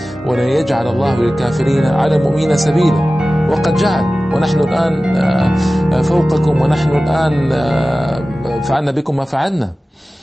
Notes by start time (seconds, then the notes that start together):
Already playing: C2 G2 G3 C4 D#4 G4 C5 D#5 F5
0.15 C4
0.34 D#4 C#5
0.51 C4
0.70 G3 C5
0.86 G2
1.04 D#1 D#2 G#4
1.24 D#3
1.41 G3 A#4
1.59 C4 C5
1.76 D#4 C#5
1.94 C4
2.11 G3 D#5
2.31 D#3
2.45 F5
2.49 G3
2.60 G5
2.66 D#4
2.72 G#5
2.81 G3 C6
2.89 A#5
2.98 G#5
3.03 D#3
3.08 G5
3.19 D#1 D#2 F#5
3.38 A#2
3.55 F#3 G#5
3.74 A#3 C6
3.92 D#4 A#5
4.12 F#4
4.30 A#4 G#5
4.49 D#5
4.66 A#4 F#5
4.85 D#4
5.03 F#3 F5
5.22 A#2 F#5
5.39 D#1 D#2 A5
5.59 D#3
5.79 F3
5.97 C4
6.17 F4 A#5
6.37 C4
6.55 C5 A5
6.74 F4 F5
6.93 C5 F#5
7.12 F4
7.31 F3 D#5
7.50 D#3
7.69 C#2 F5
7.88 C#3
8.09 F3
8.30 C#4
8.49 A#4 G#5
8.70 F4